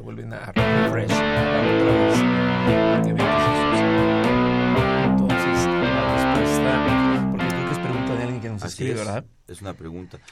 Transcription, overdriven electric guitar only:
0.57 A2 E3 A3
0.83 A2 E3
1.09 D3 A3 D4
1.62 A2 E3 A3
2.13 B2 F#3 B3
2.67 A2 E3 A3
2.93 A2 E3
3.18 D3 A3 D4
3.71 A2 E3 A3
4.24 B2 F#3 B3
4.75 C3 G3 C4
5.04 C3 G3
5.29 F3 C4 F4
5.82 C3 G3 C4
6.35 D3 A3 D4
6.87 C3 G3 C4
7.13 C3 G3
7.39 F3 C4 F4
7.92 C3 G3 C4
8.43 F3 C4 F4

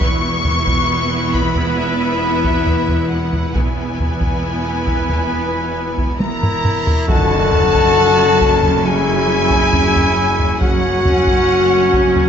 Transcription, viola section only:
0.02 B3 E4
3.54 B3 E4
7.10 F#3 C#4
10.60 F#3 C#4

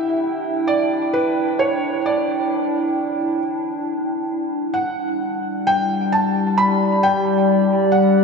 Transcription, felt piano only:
Already playing: E5
0.67 D5
1.13 B4
1.59 C#5
2.06 D5
4.74 F#5
5.67 G5
6.12 A5
6.58 B5
7.03 G5
7.92 F#5

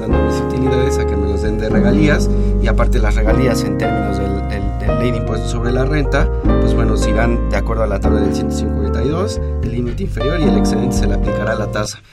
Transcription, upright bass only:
0.11 D2
1.44 F#1
1.70 G1
3.29 C2
4.62 A#1
4.87 G1
6.20 A#1
6.45 A1
8.03 D2
9.09 F#2
9.36 D2
9.63 G1
10.69 A#1
10.96 F1
11.23 A#1

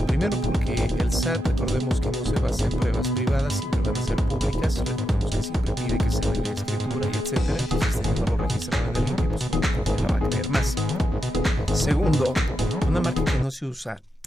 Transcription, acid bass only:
0.09 G#2
0.21 G2
0.32 B2
0.44 G#2
0.55 G#2
0.67 G2
0.77 G2
1.00 G#2
1.12 G2
1.23 B2
1.35 G#2
1.45 G#2
1.57 G2
1.68 G2
1.91 G#2
2.03 G2
2.14 B2
2.25 G#2
2.36 G#2
2.48 G2
2.59 G2
2.82 G#2
2.94 G2
3.05 B2
3.17 G#2
3.27 G#2
3.39 G2
3.50 G2
3.73 G#2
3.85 G2
3.95 B2
4.07 G#2
4.18 G#2
4.30 G2
4.41 G2
4.64 G#2
4.76 G2
4.86 B2
4.98 G#2
5.09 G#2
5.21 G2
5.32 G2
5.55 G#2
5.67 G2
5.77 B2
5.89 G#2
6.00 G#2
6.12 G2
6.23 G2
6.45 G#2
6.57 G2
6.68 G#2
6.80 G#2
6.91 A#2
7.03 G2
7.13 G#2
7.36 G#2
7.48 G#2
7.59 B2
7.82 G#2
7.94 B2
8.04 G#2
8.16 G#3
8.27 G#2
8.39 G#2
8.50 B2
8.73 G#2
8.85 B2
8.95 G#2
9.07 G#3
9.18 G#2
9.30 G#2
9.41 B2
9.64 G#2
9.76 B2
9.86 G#2
9.98 G#3
10.09 G#2
10.21 G#2
10.32 B2
10.54 G#2
10.66 B2
10.77 G#2
10.89 G#3
11.00 G#2
11.12 G#2
11.23 B2
11.45 G#2
11.57 B2
11.68 G#2
11.80 G#3
11.91 G#2
12.03 G#2
12.13 B2
12.36 G#2
12.48 B2
12.59 G#2
12.71 G#3
12.82 G#2
12.94 G#2
13.04 B2
13.27 G#2
13.39 B2

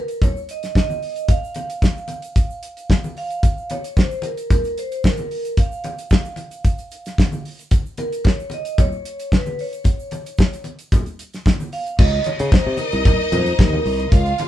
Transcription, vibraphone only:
Already playing: A#4
0.23 C#5
0.51 D#5
0.78 D#5
1.31 F5
3.18 F5
3.71 C#5
3.99 C5
4.25 A#4
4.52 A#4
4.79 C5
5.05 A#4
5.59 F5
7.99 A#4
8.26 C#5
8.54 D#5
8.80 C#5
9.35 B4
9.61 C#5
11.73 F5
11.99 D#5
12.26 C#5
12.52 C5
12.80 A#4
13.07 A#4
13.35 C5
13.60 A#4
14.13 F5

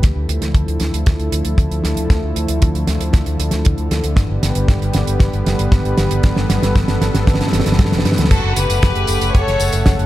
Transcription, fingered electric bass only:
0.04 D2
0.16 D2
0.29 D2
0.42 D2
0.54 D2
0.68 D2
0.81 D2
0.94 D2
1.07 D2
1.19 D2
1.32 D2
1.45 D2
1.58 D2
1.71 D2
1.84 D2
1.97 D2
2.10 D2
2.23 D2
2.36 D2
2.49 D2
2.62 D2
2.75 D2
2.88 D2
3.01 D2
3.14 D2
3.27 D2
3.40 D2
3.52 D2
3.66 D2
3.78 D2
3.91 D2
4.04 D2
4.17 G1
4.30 G1
4.43 G1
4.56 G1
4.68 G1
4.81 G1
4.94 G1
5.07 G1
5.20 G1
5.33 G1
5.46 G1
5.59 G1
5.72 G1
5.85 G1
5.98 G1
6.11 G1
6.24 G1
6.37 G1
6.50 G1
6.63 G1
6.76 G1
6.88 G1
7.01 G1
7.14 G1
7.27 G1
7.40 G2
7.53 G1
7.66 G1
7.79 G2
7.92 F1
8.05 G2
8.18 D2
8.31 F#1
8.44 F#1
8.57 F#1
8.70 F#1
8.83 F#1
8.96 F#1
9.09 F#1
9.21 F#1
9.35 F#1
9.47 F#1
9.60 F#1
9.73 F#1
9.87 F#1
9.99 F#1

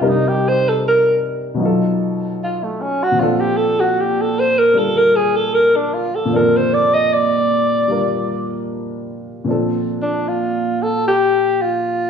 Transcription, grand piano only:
0.01 C3 G3 D4 D#4 A#4
1.54 B2 F#3
1.60 D#4 F4
1.65 A4
3.11 A#2 F3
3.17 C4 D4
3.23 A4
4.74 G3 D4 F4 A#4
6.25 A#2 F3
6.31 C4 D4
6.36 A4
7.88 G3 D4 F4 A#4
9.45 A#2 F3 C4 D4
9.51 A4

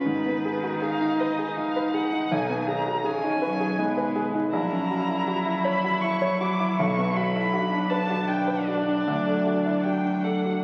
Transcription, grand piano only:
0.06 G#2
0.26 B3
0.45 G#4
0.63 F#4
0.82 G#4
1.01 D#4
1.20 B4
1.39 G#4
1.57 D#4
1.76 B4
1.94 G#4
2.13 D#4
2.32 B1
2.50 B3
2.68 G#4
2.87 F#4
3.05 G#4
3.23 D#4
3.42 B4
3.60 G#4
3.78 D#4
3.97 B4
4.16 G#4
4.35 D#4
4.53 A#1
4.72 C#4
4.91 F#4
5.09 E4
5.28 F#4
5.46 E4
5.65 C#5
5.84 F#4
6.03 E4
6.22 C#5
6.41 F#4
6.60 E4
6.79 B1
6.98 B3
7.17 F#4
7.35 E4
7.54 F#4
7.72 D4
7.91 B4
8.09 F#4
8.29 D4
8.47 B4
8.68 F#4
8.88 D4
9.08 D2
9.27 A3
9.47 F#4
9.66 E4
9.85 F#4
10.05 D4
10.24 A4
10.45 F#4

